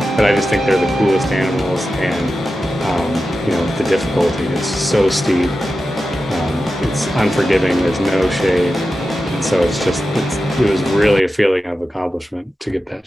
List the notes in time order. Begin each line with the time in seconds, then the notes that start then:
Already playing: C3 G3 C4
0.00 G2 G5, snare
0.17 C2 C3 G3 C4, kick, ride
0.36 C2, snare
0.53 C2, kick, ride
0.70 A1 C3 G3 C4, snare
0.89 C2, kick, snare
1.06 A2, snare
1.24 G1, kick, snare
1.41 G2, snare
1.58 A1 A2 E3 A3, kick, open hi-hat
1.76 A1 A2 E3 A3, snare
1.93 A1 A2 E3 A3, kick, open hi-hat
2.10 D2 A2 E3 A3, snare
2.20 kick
2.28 A1 A2 E3 A3, kick, open hi-hat
2.46 E1 A2 E3 A3, snare
2.62 E2 A2 E3 A3, kick, open hi-hat
2.79 A1 A2 E3 A3, snare
2.89 kick
2.97 A1 A2 E3 A3, kick, open hi-hat
3.14 A1 A2 E3 A3, snare
3.31 A1 A2 E3 A3, kick, open hi-hat
3.50 A1 A2 E3 A3, snare
3.59 kick
3.67 A1 A2 E3 A3, kick, open hi-hat
3.85 G1 A2 E3 A3, snare
4.03 A1 A2 E3 A3, kick, open hi-hat
4.20 C2 A2 E3 A3, snare
4.29 kick
4.38 G1 G2 D3 G3, kick, open hi-hat
4.56 G1 G2 D3 G3, snare
4.73 G1 G2 D3 G3, kick, open hi-hat
4.90 C2 G2 D3 G3, snare
5.00 kick
5.08 G1 G2 D3 G3, kick, open hi-hat
5.25 D2 G2 D3 G3, snare
5.43 D2 G2 D3 G3, kick, open hi-hat
5.61 C#2 G2 D3 G3, snare
5.70 kick
5.78 D2 D3 A3 D4, kick, open hi-hat
5.96 D2 D3 A3 D4, snare
6.13 D2 D3 A3 D4, kick, open hi-hat
6.30 D2 D3 A3 D4, snare
6.39 kick
6.47 D2 D3 A3 D4, kick, open hi-hat
6.64 C2 D3 A3 D4, snare
6.82 D2 D3 A3 D4, kick, open hi-hat
6.99 B1 D3 A3 D4, snare
7.09 kick
7.17 A1 A2 E3 A3, kick, crash
7.34 A1 A2 E3 A3, snare
7.52 A1 A2 E3 A3, kick, open hi-hat
7.69 D2 A2 E3 A3, snare
7.79 kick
7.87 A1 A2 E3 A3, kick, open hi-hat
8.05 E1 A2 E3 A3, snare
8.21 E2 A2 E3 A3, kick, open hi-hat
8.39 A1 A2 E3 A3, snare
8.49 kick
8.56 A1 A2 E3 A3, kick, open hi-hat
8.73 A1 A2 E3 A3, snare
8.91 A1 A2 E3 A3, kick, open hi-hat
9.09 A1 A2 E3 A3, snare
9.19 kick
9.26 A1 A2 E3 A3, kick, open hi-hat
9.43 G1 A2 E3 A3, snare
9.61 A1 A2 E3 A3, kick, open hi-hat
9.79 F#1 A2 E3 A3, snare
9.89 kick
9.95 G1 G2 D3 G3, kick, open hi-hat
10.13 G1 G2 D3 G3, snare
10.31 G1 G2 D3 G3, kick, open hi-hat
10.48 C2 G2 D3 G3, snare
10.58 kick
10.65 G1 G2 D3 G3, kick, open hi-hat
10.82 D2 G2 D3 G3, snare
11.00 D2 G2 D3 G3, kick, open hi-hat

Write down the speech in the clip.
But I just think they're the coolest animals, and um, you know the difficulty. It's so steep, um, it's unforgiving. There's no shade, and so it's just it's it was really a feeling of accomplishment to get that